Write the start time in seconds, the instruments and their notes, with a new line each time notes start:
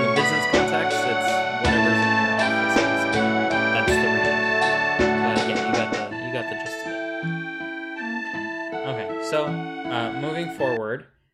Already playing: upright bass A2, harmonium D3 F#3 A3 F#4, steel-string acoustic guitar A3 F#4, trombone C#4, celesta F#4 A4 F#5, accordion C#6
0.16 steel-string acoustic guitar D3 A3 D4 F#4, trombone B3, celesta F#5, accordion B5, ride, tambourine
0.35 tambourine
0.52 upright bass A2, steel-string acoustic guitar A2 D3 A3 D4 F#4, trombone F#3, celesta F#4, accordion F#5, kick, snare, ride
0.89 steel-string acoustic guitar D3 A3 D4 F#4, celesta A4, ride, tambourine
1.26 steel-string acoustic guitar A3 D4 F#4, celesta F#5, ride, tambourine
1.64 steel-string acoustic guitar A2 E3 A3 C#4 E4, upright bass A2, harmonium C#3 E3 E4, trombone A3, celesta E4, accordion A5, kick, ride, tambourine
1.83 tambourine
2.01 steel-string acoustic guitar A3 C#4 E4, celesta A4, ride
2.38 steel-string acoustic guitar E3 A3 C#4 E4, trombone G3, celesta E5, accordion G5, ride, tambourine
2.58 tambourine
2.76 steel-string acoustic guitar A2 E3 A3 C#4 E4, celesta E4, snare, ride
3.13 upright bass A2, steel-string acoustic guitar E3 A3 C#4 E4, trombone F#3, celesta A4, accordion F#5, ride, tambourine
3.50 upright bass A2, trombone G3, steel-string acoustic guitar A3 C#4 E4, celesta E5, accordion G5, ride, tambourine
3.87 steel-string acoustic guitar A2 D3 A3 D4 F#4, upright bass A2, harmonium D3 F#3 A3 F#4, trombone A3, celesta F#4, accordion A5, kick, ride, tambourine
4.23 upright bass A2, steel-string acoustic guitar A3 D4 F#4, celesta A4, ride, tambourine
4.43 tambourine
4.61 steel-string acoustic guitar D3 A3 D4 F#4, celesta F#5, ride, tambourine
4.99 upright bass A2, steel-string acoustic guitar A2 D3 A3 D4 F#4, celesta F#4, accordion F#5, kick, snare
5.18 tambourine
5.36 steel-string acoustic guitar D3 A3 D4 F#4, celesta A4, snare, tambourine
5.54 snare, tambourine
5.73 steel-string acoustic guitar A3 D4 F#4, celesta F#5, snare
5.92 snare
6.10 steel-string acoustic guitar A2 E4, accordion A5
6.47 steel-string acoustic guitar F#4
6.66 steel-string acoustic guitar A4
6.85 steel-string acoustic guitar E4, accordion G5
7.22 steel-string acoustic guitar E3 C#4
7.60 steel-string acoustic guitar E4
7.96 accordion A5
8.33 steel-string acoustic guitar A2 E4
8.71 steel-string acoustic guitar A4, accordion F#5
9.08 steel-string acoustic guitar E4, accordion E5
9.46 steel-string acoustic guitar E3 C#4, accordion F#5
9.84 steel-string acoustic guitar E4
10.58 steel-string acoustic guitar A2 E4, accordion A5